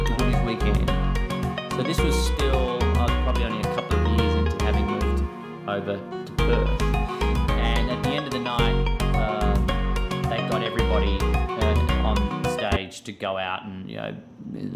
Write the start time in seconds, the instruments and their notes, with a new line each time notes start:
Already playing: analog synth bass F#1, analog synth pad C#3 F#3 A#3 F#4
0.06 clean electric guitar A#4
0.19 analog synth bass F#1, tine electric piano C#3 F#3 A#3 F#4, alto saxophone G#4, clean electric guitar D#5, cajon slap, high agogo
0.33 clean electric guitar C#5, cajon bass, low woodblock
0.48 alto saxophone F#4, cajon slap, high agogo
0.60 analog synth bass A#1, tine electric piano C#3 F#3 A#3 F#4, alto saxophone G#4, cajon slap
0.75 cajon bass
0.88 analog synth bass F#1, tine electric piano C#3 F#3 A#3 F#4, clean electric guitar C#5, cajon bass, high agogo
1.02 cajon slap
1.15 clean electric guitar A#4, cajon slap
1.30 tine electric piano C#3 F#3 A#3 F#4, clean electric guitar C#5, cajon slap, high agogo
1.43 cajon bass, low woodblock
1.57 clean electric guitar D#5, cajon slap
1.70 tine electric piano C#3 F#3 A#3 F#4, alto saxophone F#4, cajon slap, high agogo
1.85 clean electric guitar C#5, cajon slap
1.98 analog synth bass B1, tine electric piano D#3 F#3 B3 F#4, analog synth pad D#3 B3, alto saxophone A#4, cajon bass, high agogo
2.13 clean electric guitar A#4
2.26 clean electric guitar B4
2.39 analog synth bass B1, tine electric piano D#3 F#3 B3 F#4, alto saxophone G#4, cajon slap, high agogo
2.53 clean electric guitar G#4, cajon bass, low woodblock
2.68 alto saxophone F#4, cajon slap, high agogo
2.81 analog synth bass D#2, tine electric piano D#3 F#3 B3 F#4, alto saxophone G#4, clean electric guitar A#4, cajon slap
2.95 clean electric guitar B4, cajon bass
3.08 analog synth bass B1, tine electric piano D#3 F#3 B3 F#4, clean electric guitar C#5, cajon bass, high agogo
3.22 cajon slap
3.35 clean electric guitar B4, cajon slap
3.50 tine electric piano D#3 F#3 B3 F#4, cajon slap, high agogo
3.63 alto saxophone B4, cajon bass, cajon slap, low woodblock
3.77 clean electric guitar C#5, cajon slap
3.91 analog synth bass D#2, tine electric piano D#3 F#3 A#3 F4, analog synth pad A#3 F4, alto saxophone G#4, cajon slap, high agogo
4.05 clean electric guitar A#4, cajon slap
4.18 tine electric piano D#3 F#3 A#3 F4, alto saxophone A#4, cajon bass, high agogo
4.32 cajon slap
4.46 clean electric guitar G#4, cajon slap
4.60 analog synth bass C#2, tine electric piano D#3 F#3 A#3 F4, alto saxophone G#4, clean electric guitar A#4, cajon slap, high agogo
4.74 clean electric guitar A#4, cajon bass, low woodblock
4.88 alto saxophone F#4, cajon slap, high agogo
5.01 analog synth bass C#2, tine electric piano D#3 F#3 A#3 F4, alto saxophone G#4, cajon slap
5.16 cajon slap
6.12 alto saxophone F#4
6.38 analog synth bass G#1, tine electric piano D#3 G#3 B3 G#4, analog synth pad D#3 G#3 B3 G#4, alto saxophone A#4, cajon bass, high agogo
6.53 clean electric guitar A#4
6.66 clean electric guitar B4
6.80 analog synth bass G#1, tine electric piano D#3 G#3 B3 G#4, alto saxophone G#4, cajon slap, high agogo
6.94 clean electric guitar G#4, cajon bass, low woodblock
7.09 alto saxophone F#4, cajon slap, high agogo
7.21 analog synth bass B1, tine electric piano D#3 G#3 B3 G#4, alto saxophone G#4, clean electric guitar A#4, cajon slap
7.35 clean electric guitar B4, cajon bass
7.48 analog synth bass G#1, tine electric piano D#3 G#3 B3 G#4, clean electric guitar C#5, cajon bass, high agogo
7.62 cajon slap
7.76 clean electric guitar B4, cajon slap
7.90 tine electric piano D#3 G#3 B3 G#4, cajon slap, high agogo
8.04 alto saxophone B4, cajon bass, cajon slap, low woodblock
8.18 clean electric guitar C#5, cajon slap
8.31 alto saxophone G#4, cajon slap, high agogo
8.46 clean electric guitar B4, cajon slap
8.58 analog synth bass F#1, tine electric piano C#3 F#3 A#3 F#4, analog synth pad C#3 F#3 A#3 F#4, alto saxophone A#4, cajon bass, high agogo
8.73 cajon slap
8.86 clean electric guitar A#4
9.00 analog synth bass F#1, tine electric piano C#3 F#3 A#3 F#4, alto saxophone G#4, clean electric guitar D#5, cajon slap, high agogo
9.14 clean electric guitar C#5, cajon bass, low woodblock
9.29 alto saxophone F#4, cajon slap, high agogo
9.41 analog synth bass A#1, tine electric piano C#3 F#3 A#3 F#4, alto saxophone G#4, cajon slap
9.55 cajon bass
9.69 analog synth bass F#1, tine electric piano C#3 F#3 A#3 F#4, clean electric guitar C#5, cajon bass, high agogo
9.83 cajon slap
9.96 clean electric guitar A#4, cajon slap
10.10 tine electric piano C#3 F#3 A#3 F#4, clean electric guitar C#5, cajon slap, high agogo
10.24 cajon bass, low woodblock
10.38 tine electric piano C#3 F#3 A#3 F#4, clean electric guitar D#5, cajon slap
10.52 alto saxophone F#4, cajon slap, high agogo
10.66 clean electric guitar C#5, cajon slap
10.79 analog synth bass B1, tine electric piano D#3 F#3 B3 F#4, analog synth pad D#3 B3, alto saxophone A#4, cajon bass, high agogo
10.93 clean electric guitar A#4, cajon slap
11.07 clean electric guitar B4
11.20 analog synth bass B1, tine electric piano D#3 F#3 B3 F#4, alto saxophone G#4, cajon slap, high agogo
11.34 clean electric guitar G#4, cajon bass, low woodblock
11.49 alto saxophone F#4, cajon slap, high agogo
11.61 analog synth bass D#2, tine electric piano D#3 F#3 B3 F#4, alto saxophone G#4, clean electric guitar A#4, cajon slap
11.76 clean electric guitar B4, cajon bass
11.89 analog synth bass B1, tine electric piano D#3 F#3 B3 F#4, clean electric guitar C#5, cajon bass, high agogo
12.03 cajon slap
12.16 clean electric guitar B4, cajon slap
12.30 tine electric piano D#3 F#3 B3 F#4, cajon slap, high agogo
12.44 alto saxophone B4, cajon bass, cajon slap, low woodblock
12.58 clean electric guitar D#5, cajon slap
12.71 analog synth bass D#2, tine electric piano D#3 F#3 A#3 F4, analog synth pad A#3 F4, alto saxophone G#4, cajon slap, high agogo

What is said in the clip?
The Good uh-huh. News Weekend. So this was still, I was probably only a couple of years into having moved over to Perth. And at the end of the night, um, they got everybody uh, on stage to go out and, you know,